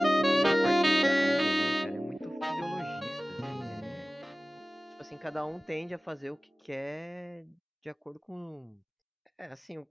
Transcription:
Already playing: tonewheel organ G3 C#4 D#4 F4
0.04 harmonica D#5
0.23 harmonica C#5
0.44 harmonica D#4 G4 A#4
0.65 harmonica F4
0.83 harmonica D#4
1.03 harmonica C#4
1.41 harmonica D#4
2.21 tonewheel organ B3 C#4 D#4 A4
2.42 harmonica D#5 G5 A#5
2.60 tonewheel organ D3 A#3 G#4 C5, harmonica G#5
2.81 harmonica F5
3.01 harmonica C#5
3.21 harmonica A#4
3.42 harmonica C#4 F4 G#4
3.62 harmonica F4
3.82 harmonica C#4
4.23 harmonica C4 D4 F4
4.60 tonewheel organ A3 D#4 F4 G4

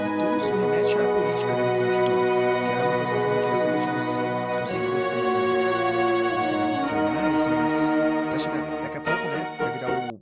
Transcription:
Already playing: double bass section G#1, cello section G#2, french horn section D#4, viola section B4, violin section D#5 G#5
0.42 double bass section B1, cello section B2, french horn section G#4, viola section B4, violin section D#5 F#5, taiko
1.50 french horn section F#4
2.55 french horn section B4
3.09 french horn section G#4
3.50 french horn section F#4
3.61 french horn section D#4
4.70 double bass section A#1, cello section A#2, french horn section F#4, violin section C#5 F#5, viola section C#5, taiko
5.51 taiko
5.75 french horn section F4
6.31 french horn section D#4
6.75 french horn section C#4
6.85 double bass section D#2, cello section D#3, french horn section D#4, viola section A#4, violin section D#5
9.06 double bass section D#2, cello section D#3, french horn section F#3 A#3, viola section A#4, violin section D#5 F#5, taiko, triangle
9.32 double bass section D#2, cello section D#3, violin section F#4, viola section A#4
9.60 double bass section D#2, cello section D#3, viola section A#4, violin section A#4
9.87 double bass section D#2, cello section D#3, violin section F#4, viola section A#4, taiko

